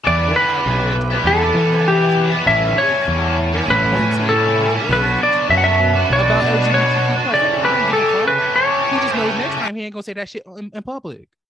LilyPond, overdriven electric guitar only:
\new Staff \with { instrumentName = "Overdriven electric guitar" } { \time 4/4 \key e \dorian \tempo 4 = 99 <e g b e'>8 <e g b e'>8 <e g b e'>16 <g b e'>8 <g b e'>8 <g b e'>16 <e g b e'>16 <g b e'>16 <e g b e'>16 <g b e'>8 <g b e'>16 | <a, e g cis' e'>8 <e g cis' e'>8 <a, e g cis' e'>16 <g cis' e'>8 <g cis' e'>8 <g cis' e'>16 <e g cis' e'>16 <g cis' e'>16 <a, e g cis' e'>16 <g cis' e'>8 <g cis' e'>16 | <b, fis b d' fis'>8 <fis b d' fis'>8 <b, fis b d' fis'>16 <b d' fis'>8 <b d' fis'>8 <b d' fis'>16 <fis b d' fis'>16 <b d' fis'>16 <b, fis b d' fis'>16 <b d' fis'>8 <b d' fis'>16 | <cis e a cis' g'>8 <e a cis' g'>8 <cis e a cis' g'>16 <a cis' g'>8 <a cis' g'>8 <a cis' g'>16 <e a cis' g'>16 <a cis' g'>16 <cis e a cis' g'>16 <a cis' g'>8 <a cis' g'>16 | }